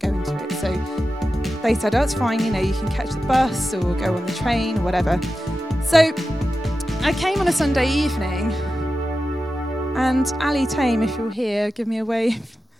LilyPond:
<<
  \new Staff \with { instrumentName = "Analog polysynth" } { \time 4/4 \key d \major \tempo 4 = 127 <d' fis' a'>1 | <d' g' a'>1 | <d' e' a'>1~ | <d' e' a'>1 |
<d' fis' a'>1~ | <d' fis' a'>1 | }
  \new Staff \with { instrumentName = "FM bass" } { \clef bass \time 4/4 \key d \major d,16 r16 d16 r8 d,16 d,16 r16 d,16 r16 d,16 d,16 d,16 r16 d,16 r16 | g,,16 r16 g,16 r8 g,,16 g,,16 r16 g,,16 r16 g,,16 g,,16 g,,16 r16 g,,16 r16 | a,,16 r16 a,16 r8 a,,16 a,,16 r16 a,,16 r16 a,,16 a,,16 a,,16 r16 a,,16 r16 | a,,16 r16 a,16 r8 a,,16 a,,16 r16 a,,16 r16 a,,16 a,,16 a,,16 r16 a,,16 r16 |
d,1~ | d,1 | }
  \new DrumStaff \with { instrumentName = "Drums" } \drummode { \time 4/4 <hh bd>8 hh16 hh16 <hh sn>8 hh16 hh16 <hh bd>8 <hh bd>16 hh16 <hh sn>8 hh16 hh16 | <hh bd>8 hh16 hh16 <hh sn>8 <hh bd>16 hh16 <hh bd>8 hh16 hh16 <hh sn>8 hh16 hh16 | <hh bd>8 hh16 hh16 <hh sn>8 hh16 hh16 <hh bd>8 <hh bd>16 hh16 <hh sn>8 hh16 hh16 | <hh bd>8 hh16 hh16 <hh sn>8 <hh bd>16 hh16 <hh bd sn>8 <hh sn>16 <hh sn>16 <hh sn>8 <hh sn>16 <hh sn>16 |
sn4 r4 r4 r4 | r4 r4 r4 r4 | }
>>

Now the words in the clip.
going to it. So they said, oh, it's fine, you know, you can catch the bus or go on the train or whatever. So I came on a Sunday evening, and Ali Tame, if you're here, give me a wave.